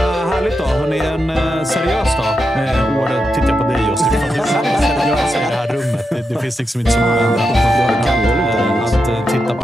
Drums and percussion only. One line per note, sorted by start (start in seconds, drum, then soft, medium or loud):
0.32 bombo rim medium
0.32 bombo low medium
0.48 bombo low medium
0.66 bombo low medium
1.00 bombo rim medium
1.00 bombo low medium
1.17 bombo low medium
1.35 bombo low medium
1.69 bombo rim medium
1.86 bombo low medium
2.03 bombo low medium
2.38 bombo rim medium
2.38 bombo low medium
2.72 bombo low medium
3.07 bombo rim medium
3.23 bombo low medium
3.41 bombo low medium
3.75 bombo rim medium
3.75 bombo low medium
4.09 bombo low medium
4.44 bombo rim medium
4.79 bombo low medium
5.13 bombo rim medium
5.13 bombo low medium
6.85 bombo low medium
7.54 bombo low medium
7.89 bombo rim medium
8.06 bombo low medium
8.23 bombo low medium
8.92 bombo low medium
9.27 bombo rim medium